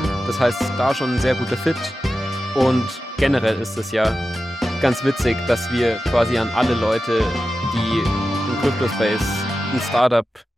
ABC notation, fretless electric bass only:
X:1
M:7/8
L:1/8
Q:1/4=105
K:Gm
V:1 name="Fretless electric bass" clef=bass
G,,2 G,, z G,,3 | G,,2 G,, z G,,3 | F,,2 F,, z F,,3 | F,,2 F,, z F,,3 |
G,,2 G,, z G,,3 |]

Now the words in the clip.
Das heißt, da schon ein sehr guter Fit. Und generell ist es ja ganz witzig, dass wir quasi an alle Leute, die im Crypto-Space ein Startup